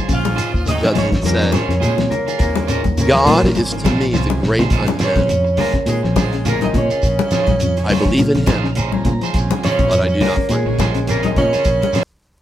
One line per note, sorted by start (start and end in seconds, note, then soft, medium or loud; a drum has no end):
0.00 0.13 F4 soft
0.00 0.12 G#4 soft
0.00 0.12 C5 medium
0.08 0.37 A#1 medium
0.08 0.24 C#3 loud
0.08 0.39 C#3 medium
0.08 0.39 F3 medium
0.08 0.39 G#3 medium
0.08 0.39 C#4 medium
0.08 1.79 F5 loud
0.08 kick medium
0.08 closed hi-hat medium
0.08 shekere medium
0.14 0.65 F3 medium
0.14 0.65 F4 loud
0.24 muted clean electric guitar stroke soft
0.24 closed hi-hat soft
0.24 high conga loud
0.36 0.53 D#3 medium
0.36 0.53 C#4 medium
0.36 0.52 F4 medium
0.36 0.52 G#4 medium
0.36 0.52 C5 medium
0.36 closed hi-hat medium
0.36 shekere medium
0.53 0.81 D#2 medium
0.53 muted clean electric guitar stroke soft
0.53 kick medium
0.53 shekere soft
0.66 0.96 C#3 medium
0.66 0.82 D#3 medium
0.66 0.96 F3 medium
0.66 0.96 G#3 medium
0.66 0.96 C#4 medium
0.66 0.76 D#5 loud
0.66 closed hi-hat medium
0.66 low conga medium
0.66 shekere medium
0.70 0.83 D#3 medium
0.70 0.83 D#4 medium
0.81 muted clean electric guitar stroke soft
0.81 snare medium
0.81 closed hi-hat soft
0.81 shekere soft
0.93 1.22 G#1 medium
0.93 1.11 F3 medium
0.93 1.10 C#4 medium
0.93 1.09 F4 medium
0.93 1.09 G#4 medium
0.93 1.08 C5 medium
0.93 closed hi-hat medium
0.93 high conga medium
0.93 low conga medium
0.98 1.12 C#3 medium
0.98 1.10 C#4 medium
0.98 1.05 C#5 loud
1.10 muted clean electric guitar stroke soft
1.10 kick medium
1.10 snare medium
1.10 closed hi-hat soft
1.22 1.51 F2 loud
1.22 1.54 C#3 medium
1.22 1.32 D#3 medium
1.22 1.54 F3 medium
1.22 1.54 G#3 medium
1.22 2.10 A#4 medium
1.22 muted clean electric guitar stroke soft
1.22 closed hi-hat medium
1.22 high conga medium
1.22 shekere medium
1.26 1.53 A#2 medium
1.26 1.52 A#3 medium
1.26 1.55 C4 medium
1.26 snare soft
1.39 1.56 F3 medium
1.39 muted clean electric guitar stroke soft
1.39 snare soft
1.39 closed hi-hat soft
1.52 1.81 C#3 medium
1.52 1.81 C#4 medium
1.52 1.72 F4 medium
1.52 1.72 G#4 medium
1.52 1.72 C5 loud
1.52 3.45 C#5 medium
1.52 snare medium
1.52 closed hi-hat soft
1.52 high conga medium
1.52 shekere medium
1.68 1.80 F2 medium
1.68 1.85 C#3 medium
1.68 snare soft
1.68 closed hi-hat soft
1.68 shekere soft
1.80 2.09 A#2 medium
1.80 2.12 C#3 medium
1.80 2.12 F3 medium
1.80 1.96 G#3 medium
1.80 1.97 C#4 medium
1.80 1.96 F4 medium
1.80 1.96 G#4 medium
1.80 1.90 G#4 medium
1.80 1.96 C5 medium
1.80 closed hi-hat medium
1.80 low conga medium
1.80 shekere medium
1.84 1.97 G#2 medium
1.84 2.12 G#3 medium
1.84 2.13 C4 medium
1.97 2.14 C3 medium
1.97 muted clean electric guitar stroke soft
1.97 snare medium
1.97 closed hi-hat soft
1.97 high conga medium
2.10 2.39 A#2 medium
2.10 2.39 A#3 medium
2.10 2.38 A#4 medium
2.10 muted clean electric guitar stroke soft
2.10 closed hi-hat soft
2.10 low conga medium
2.10 shekere soft
2.27 2.34 D#3 medium
2.27 2.44 F4 soft
2.27 2.43 G#4 soft
2.27 muted clean electric guitar stroke soft
2.27 closed hi-hat soft
2.27 shekere medium
2.38 2.82 D#2 medium
2.38 2.69 C#3 medium
2.38 2.70 F3 medium
2.38 2.70 G#3 medium
2.38 2.68 A#3 medium
2.38 2.70 C4 medium
2.38 2.69 A#4 medium
2.38 muted clean electric guitar stroke loud
2.38 kick medium
2.38 closed hi-hat medium
2.38 shekere medium
2.43 2.69 A#2 medium
2.56 muted clean electric guitar stroke soft
2.56 closed hi-hat soft
2.56 high conga medium
2.68 2.84 C#3 medium
2.68 2.82 A#3 medium
2.68 2.84 C#4 medium
2.68 2.83 F4 medium
2.68 2.83 G#4 medium
2.68 2.77 A#4 medium
2.68 2.82 C5 medium
2.68 closed hi-hat soft
2.68 shekere medium
2.73 2.85 A#2 medium
2.83 3.24 D#2 medium
2.83 muted clean electric guitar stroke soft
2.83 kick medium
2.83 closed hi-hat soft
2.83 high conga medium
2.83 shekere soft
2.98 4.10 A#2 medium
2.98 3.13 C#3 medium
2.98 3.27 C#3 medium
2.98 3.27 F3 medium
2.98 3.27 G#3 medium
2.98 4.11 A#3 medium
2.98 3.27 C#4 medium
2.98 5.13 A#4 medium
2.98 closed hi-hat medium
2.98 low conga medium
2.98 shekere medium
3.13 muted clean electric guitar stroke soft
3.13 snare medium
3.13 closed hi-hat soft
3.13 shekere soft
3.25 3.53 A#2 loud
3.25 3.43 C3 medium
3.25 3.42 C#4 medium
3.25 3.42 F4 medium
3.25 3.43 G#4 medium
3.25 3.43 C5 medium
3.25 open hi-hat medium
3.25 high conga medium
3.25 low conga medium
3.43 muted clean electric guitar stroke soft
3.43 kick medium
3.43 snare medium
3.55 3.83 G#1 loud
3.55 3.85 C#3 medium
3.55 3.85 F3 medium
3.55 3.85 G#3 medium
3.55 3.85 C4 medium
3.55 muted clean electric guitar stroke soft
3.55 closed hi-hat medium
3.55 high conga medium
3.55 shekere medium
3.72 3.88 D#3 medium
3.72 muted clean electric guitar stroke soft
3.72 closed hi-hat soft
3.84 4.12 A#1 medium
3.84 4.03 C#4 loud
3.84 4.03 F4 medium
3.84 4.04 G#4 medium
3.84 4.03 C5 loud
3.84 kick medium
3.84 snare medium
3.84 closed hi-hat medium
3.84 high conga medium
3.84 shekere medium
4.01 4.17 F3 medium
4.01 closed hi-hat soft
4.01 shekere soft
4.12 4.39 C2 medium
4.12 4.42 C#3 medium
4.12 4.42 F3 medium
4.12 4.42 G#3 medium
4.12 4.42 C4 loud
4.12 4.29 C#4 medium
4.12 4.30 F4 medium
4.12 4.29 C5 medium
4.12 muted clean electric guitar stroke medium
4.12 snare soft
4.12 high conga medium
4.12 shekere medium
4.30 4.46 C#3 medium
4.30 muted clean electric guitar stroke medium
4.30 high conga loud
4.43 4.69 A#1 medium
4.43 muted clean electric guitar stroke soft
4.43 snare medium
4.43 shekere soft
4.58 4.67 D#3 medium
4.58 4.71 F4 soft
4.58 4.71 G#4 medium
4.58 4.72 C5 medium
4.58 snare medium
4.58 low conga medium
4.58 shekere medium
4.69 4.86 A#1 loud
4.69 5.29 C#3 medium
4.69 5.29 F3 medium
4.69 5.29 G#3 medium
4.69 5.29 C4 loud
4.69 4.88 C#4 medium
4.69 4.87 F4 medium
4.69 4.87 G#4 medium
4.69 4.87 C5 medium
4.69 kick medium
4.69 closed hi-hat medium
4.69 shekere medium
4.86 5.03 D#3 medium
4.86 muted clean electric guitar stroke soft
4.86 closed hi-hat soft
4.86 high conga medium
4.99 5.55 C#3 medium
4.99 5.16 C#4 medium
4.99 5.55 C#4 medium
4.99 5.15 F4 medium
4.99 5.15 G#4 loud
4.99 5.15 C5 medium
4.99 muted fingered electric bass stroke soft
4.99 snare medium
4.99 closed hi-hat medium
4.99 shekere medium
5.04 6.77 C#5 medium
5.16 5.28 A#1 medium
5.16 5.32 C#3 medium
5.16 muted clean electric guitar stroke soft
5.16 kick medium
5.16 snare soft
5.16 closed hi-hat soft
5.16 high conga medium
5.16 shekere soft
5.28 5.56 F2 medium
5.28 closed hi-hat medium
5.28 low conga medium
5.28 shekere medium
5.44 muted clean electric guitar stroke soft
5.44 shekere soft
5.57 5.72 A#2 medium
5.57 5.71 A#3 medium
5.57 5.74 C#4 medium
5.57 5.74 F4 medium
5.57 5.74 G#4 medium
5.57 5.67 A#4 medium
5.57 5.74 C5 medium
5.57 open hi-hat medium
5.57 high conga medium
5.57 low conga medium
5.73 5.81 C#3 medium
5.73 muted fingered electric bass stroke soft
5.73 muted clean electric guitar stroke soft
5.73 kick medium
5.73 snare soft
5.73 closed hi-hat soft
5.86 6.00 G#2 medium
5.86 6.01 A#2 loud
5.86 5.96 D#3 medium
5.86 5.94 G#3 medium
5.86 6.01 G#3 medium
5.86 5.95 C4 medium
5.86 5.96 G#4 medium
5.86 muted clean electric guitar stroke soft
5.86 closed hi-hat medium
5.86 shekere medium
6.02 6.70 A#1 medium
6.02 6.24 C#3 medium
6.02 6.24 F3 medium
6.02 6.20 F3 medium
6.02 6.24 G#3 medium
6.02 6.24 C4 medium
6.02 muted clean electric guitar stroke soft
6.02 snare soft
6.14 6.42 G#2 medium
6.14 6.43 G#3 medium
6.14 6.35 F4 medium
6.14 6.35 G#4 medium
6.14 6.35 C5 medium
6.14 kick medium
6.14 snare medium
6.14 closed hi-hat medium
6.14 high conga loud
6.14 shekere medium
6.20 8.47 G#4 medium
6.33 6.48 C#3 medium
6.33 snare soft
6.33 closed hi-hat soft
6.33 shekere soft
6.45 6.60 A#2 medium
6.45 6.90 C#3 medium
6.45 6.90 F3 medium
6.45 6.90 G#3 medium
6.45 6.60 A#3 medium
6.45 6.90 C4 medium
6.45 6.61 C#4 medium
6.45 6.61 F4 medium
6.45 6.60 G#4 medium
6.45 8.60 A#4 loud
6.45 muted clean electric guitar stroke medium
6.45 closed hi-hat medium
6.45 low conga medium
6.45 shekere medium
6.61 6.67 D#3 medium
6.61 6.69 D#3 medium
6.61 6.67 D#4 medium
6.61 6.70 D#5 loud
6.61 muted clean electric guitar stroke soft
6.61 closed hi-hat soft
6.61 high conga medium
6.73 6.89 A#2 medium
6.73 8.43 C#3 loud
6.73 6.90 C#3 medium
6.73 8.44 C#4 medium
6.73 8.68 C#5 medium
6.73 muted clean electric guitar stroke soft
6.73 kick medium
6.73 closed hi-hat medium
6.73 low conga medium
6.73 shekere soft
6.90 7.07 F4 soft
6.90 7.06 G#4 soft
6.90 muted fingered electric bass stroke soft
6.90 closed hi-hat soft
6.90 shekere medium
7.03 7.18 A#1 loud
7.03 kick medium
7.03 closed hi-hat medium
7.03 shekere medium
7.19 muted clean electric guitar stroke soft
7.19 closed hi-hat soft
7.19 high conga loud
7.31 7.54 C#3 medium
7.31 7.54 F3 medium
7.31 7.48 F3 medium
7.31 7.54 G#3 medium
7.31 7.48 C#4 medium
7.31 7.54 D#4 medium
7.31 7.46 F4 medium
7.31 7.48 G#4 medium
7.31 7.46 C5 medium
7.31 muted fingered electric bass stroke soft
7.31 snare medium
7.31 closed hi-hat medium
7.31 shekere medium
7.47 7.60 A#1 loud
7.47 muted clean electric guitar stroke medium
7.47 kick medium
7.47 snare soft
7.47 closed hi-hat soft
7.47 high conga medium
7.47 shekere soft
7.60 7.88 F2 medium
7.60 7.77 C#3 medium
7.60 closed hi-hat medium
7.60 shekere medium
7.77 8.13 C#3 medium
7.77 8.13 F3 medium
7.77 8.13 G#3 medium
7.77 8.13 C#4 loud
7.77 muted clean electric guitar stroke medium
7.77 closed hi-hat soft
7.77 shekere soft
7.90 7.98 D#3 medium
7.90 8.06 C#4 medium
7.90 8.06 F4 medium
7.90 8.05 G#4 medium
7.90 8.05 C5 medium
7.90 8.17 C#5 medium
7.90 open hi-hat medium
7.90 high conga medium
7.90 low conga medium
8.05 8.13 F3 medium
8.05 muted fingered electric bass stroke soft
8.05 muted clean electric guitar stroke medium
8.05 kick medium
8.17 8.33 A#2 loud
8.17 8.46 F5 medium
8.17 muted clean electric guitar stroke soft
8.17 closed hi-hat medium
8.17 high conga medium
8.17 shekere medium
8.35 9.01 A#1 medium
8.35 8.42 C3 medium
8.35 muted clean electric guitar stroke soft
8.35 snare soft
8.35 closed hi-hat soft
8.46 8.69 C#3 medium
8.46 8.56 D#3 medium
8.46 8.70 F3 medium
8.46 8.70 G#3 medium
8.46 8.66 C#4 loud
8.46 8.70 D#4 loud
8.46 8.66 F4 loud
8.46 8.66 G#4 loud
8.46 8.66 C5 loud
8.46 8.74 F5 medium
8.46 kick medium
8.46 snare medium
8.46 closed hi-hat medium
8.46 high conga loud
8.46 shekere medium
8.64 8.79 C#3 medium
8.64 snare soft
8.64 shekere soft
8.75 8.92 C#4 medium
8.75 8.92 F4 medium
8.75 8.91 G#4 medium
8.75 8.92 C5 medium
8.75 9.30 A#5 medium
8.75 closed hi-hat medium
8.75 low conga medium
8.75 shekere medium
8.91 9.13 C#3 medium
8.91 9.13 F3 medium
8.91 9.13 G#3 medium
8.91 9.13 C4 loud
8.91 muted clean electric guitar stroke soft
8.91 high conga medium
9.05 9.20 A#2 medium
9.05 9.14 C#3 medium
9.05 muted clean electric guitar stroke medium
9.05 kick medium
9.05 closed hi-hat medium
9.05 low conga medium
9.05 shekere soft
9.21 9.28 F3 medium
9.21 9.39 F4 medium
9.21 9.38 G#4 medium
9.21 9.38 C5 medium
9.21 muted fingered electric bass stroke soft
9.21 closed hi-hat soft
9.21 shekere medium
9.34 9.49 A#1 loud
9.34 9.93 C#3 loud
9.34 9.93 F3 medium
9.34 9.93 G#3 medium
9.34 9.93 C4 loud
9.34 kick medium
9.34 snare soft
9.34 closed hi-hat medium
9.34 shekere medium
9.51 9.66 D#3 medium
9.51 muted clean electric guitar stroke soft
9.51 closed hi-hat soft
9.51 high conga loud
9.62 10.18 C#3 medium
9.62 9.79 C#4 medium
9.62 10.18 C#4 medium
9.62 9.79 F4 medium
9.62 9.79 G#4 medium
9.62 9.79 C5 medium
9.62 11.37 C#5 loud
9.62 muted fingered electric bass stroke soft
9.62 snare medium
9.62 closed hi-hat medium
9.62 shekere medium
9.79 9.90 A#1 loud
9.79 9.94 C#3 medium
9.79 muted clean electric guitar stroke soft
9.79 kick medium
9.79 closed hi-hat soft
9.79 shekere soft
9.90 10.18 F2 medium
9.90 closed hi-hat medium
9.90 shekere medium
10.07 muted clean electric guitar stroke soft
10.07 shekere soft
10.21 10.48 A#2 medium
10.21 10.48 A#3 medium
10.21 10.37 C#4 medium
10.21 10.36 F4 medium
10.21 10.35 G#4 medium
10.21 11.10 A#4 loud
10.21 10.35 C5 medium
10.21 open hi-hat medium
10.21 high conga medium
10.21 low conga medium
10.36 10.44 C#3 medium
10.36 muted fingered electric bass stroke soft
10.36 muted clean electric guitar stroke soft
10.36 kick medium
10.36 closed hi-hat soft
10.49 10.78 G#2 medium
10.49 10.65 A#2 loud
10.49 10.59 D#3 medium
10.49 10.77 G#3 medium
10.49 10.58 G#3 medium
10.49 10.59 C4 medium
10.49 10.80 G#4 medium
10.49 muted clean electric guitar stroke soft
10.49 closed hi-hat medium
10.49 shekere medium
10.65 11.33 A#1 loud
10.65 10.87 C#3 medium
10.65 10.87 F3 medium
10.65 10.82 F3 medium
10.65 10.87 G#3 medium
10.65 10.87 C#4 medium
10.65 muted clean electric guitar stroke soft
10.79 11.06 G#2 medium
10.79 11.06 G#3 medium
10.79 10.98 C#4 medium
10.79 10.98 F4 medium
10.79 12.03 G#4 medium
10.79 10.98 G#4 medium
10.79 10.98 C5 medium
10.79 kick medium
10.79 snare medium
10.79 closed hi-hat medium
10.79 high conga medium
10.79 shekere medium
10.95 11.11 C#3 medium
10.95 closed hi-hat soft
10.95 shekere soft
11.06 11.22 A#2 medium
11.06 11.52 C#3 medium
11.06 11.53 F3 medium
11.06 11.53 G#3 medium
11.06 11.22 A#3 medium
11.06 11.53 C4 loud
11.06 11.24 C#4 medium
11.06 11.23 F4 medium
11.06 11.23 G#4 medium
11.06 snare soft
11.06 closed hi-hat medium
11.06 shekere medium
11.10 12.03 A#4 loud
11.22 11.28 D#3 loud
11.22 11.31 D#3 medium
11.22 11.29 D#4 medium
11.22 11.31 D#5 loud
11.22 muted clean electric guitar stroke soft
11.22 closed hi-hat soft
11.22 high conga medium
11.35 11.52 A#2 medium
11.35 12.03 C#3 loud
11.35 11.53 C#3 medium
11.35 12.03 C#4 medium
11.35 12.03 C#5 medium
11.35 muted clean electric guitar stroke soft
11.35 kick medium
11.35 snare soft
11.35 closed hi-hat medium
11.35 low conga medium
11.35 shekere soft
11.53 11.69 F4 soft
11.53 11.69 G#4 medium
11.53 11.69 C5 medium
11.53 muted fingered electric bass stroke soft
11.53 snare soft
11.53 closed hi-hat soft
11.53 shekere medium
11.65 11.81 A#1 loud
11.65 kick medium
11.65 closed hi-hat medium
11.65 shekere medium
11.82 muted clean electric guitar stroke soft
11.82 closed hi-hat soft
11.82 high conga medium
11.93 12.03 C#3 medium
11.93 12.03 F3 medium
11.93 12.03 G#3 medium
11.93 12.03 C4 medium
11.93 12.03 C#4 medium
11.93 12.03 F4 medium
11.93 12.03 G#4 medium
11.93 12.03 C5 loud
11.93 muted fingered electric bass stroke soft
11.93 snare medium
11.93 closed hi-hat medium
11.93 shekere medium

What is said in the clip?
Judson said, God is to me the great unknown. I believe in him, but I do not find him.